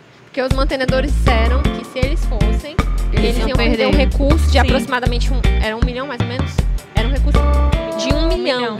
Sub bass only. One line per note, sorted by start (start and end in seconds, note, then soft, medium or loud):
0.51 0.68 F1 loud
0.90 1.06 G1 medium
1.09 1.25 A1 medium
1.27 1.61 C2 loud
2.03 2.37 F1 loud
2.41 2.58 A1 medium
2.79 3.47 F1 loud
3.55 3.72 G1 loud
3.93 4.10 A#1 medium
4.13 4.29 G1 medium
4.31 4.65 D2 medium
5.07 5.41 G1 loud
5.45 5.62 A#1 loud
6.59 6.76 F1 medium
6.98 7.14 G1 medium
7.16 7.33 A1 medium
7.35 7.69 C2 loud
8.11 8.37 F1 loud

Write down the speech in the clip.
Porque os mantenedores disseram que se eles fossem, eles, eles iam, iam perder um recurso de Sim. aproximadamente um, era um milhão mais ou menos? Era um recurso um de um milhão.